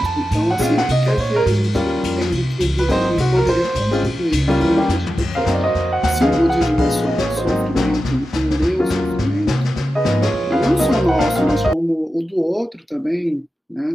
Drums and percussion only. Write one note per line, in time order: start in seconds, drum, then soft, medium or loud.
0.03 kick soft
0.31 kick soft
0.31 hi-hat pedal medium
0.31 ride medium
0.60 kick soft
0.60 ride medium
0.77 snare medium
0.89 kick soft
0.89 hi-hat pedal medium
0.89 ride medium
1.06 snare soft
1.17 kick soft
1.17 ride medium
1.46 kick soft
1.46 hi-hat pedal medium
1.46 ride medium
1.64 ride medium
1.75 kick soft
1.75 ride medium
2.03 kick soft
2.03 hi-hat pedal medium
2.03 ride medium
2.20 snare soft
2.20 ride soft
2.32 kick soft
2.32 ride medium
2.60 kick soft
2.60 hi-hat pedal medium
2.60 ride medium
2.78 ride medium
2.89 kick soft
2.89 ride medium
3.18 kick soft
3.18 hi-hat pedal medium
3.18 ride loud
3.46 kick soft
3.46 ride medium
3.64 snare medium
3.75 kick soft
3.75 hi-hat pedal medium
3.75 ride medium
3.93 ride medium
4.04 kick soft
4.04 ride medium
4.32 kick soft
4.32 hi-hat pedal medium
4.32 ride medium
4.50 ride medium
4.60 kick soft
4.60 ride medium
4.89 snare medium
4.89 hi-hat pedal medium
5.06 floor tom medium
5.18 brush sweep medium
5.18 kick medium
5.18 snare soft
5.18 crash medium
5.46 kick soft
5.46 snare medium
5.46 hi-hat pedal medium
5.75 brush sweep soft
5.75 kick soft
5.75 snare soft
6.03 kick soft
6.03 snare medium
6.03 hi-hat pedal medium
6.20 snare soft
6.32 brush sweep soft
6.32 kick soft
6.32 snare soft
6.61 kick soft
6.61 snare medium
6.61 hi-hat pedal medium
6.78 kick medium
6.78 crash medium
6.90 brush sweep medium
7.18 kick soft
7.18 snare medium
7.18 hi-hat pedal medium
7.47 brush sweep soft
7.47 kick soft
7.47 snare soft
7.76 kick soft
7.76 snare medium
7.76 hi-hat pedal medium
7.93 snare soft
8.04 brush sweep medium
8.04 kick soft
8.04 snare soft
8.33 kick soft
8.33 snare medium
8.33 hi-hat pedal medium
8.50 snare soft
8.62 brush sweep soft
8.62 kick soft
8.62 snare soft
8.90 kick soft
8.90 snare medium
8.90 hi-hat pedal medium
9.19 brush sweep soft
9.19 kick soft
9.19 snare soft
9.47 kick soft
9.47 snare medium
9.47 hi-hat pedal medium
9.64 snare soft
9.76 brush sweep medium
9.76 kick soft
9.76 snare soft
10.05 kick soft
10.05 snare medium
10.05 hi-hat pedal medium
10.22 snare medium
10.22 ride medium
10.33 brush sweep soft
10.62 kick soft
10.62 snare medium
10.62 hi-hat pedal medium
10.80 snare soft
10.91 brush sweep medium
10.91 kick soft
10.91 snare soft
11.20 kick soft
11.20 snare medium
11.20 hi-hat pedal medium
11.37 snare soft
11.48 brush sweep medium
11.48 kick soft
11.48 snare soft
11.66 kick medium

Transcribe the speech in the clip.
Tipo, então, assim, o que é que a gente entende que o budismo poderia contribuir com o LGBT? Se o budismo é sobre sofrimento, entender o sofrimento, né? não só nosso, mas como o do outro também, né?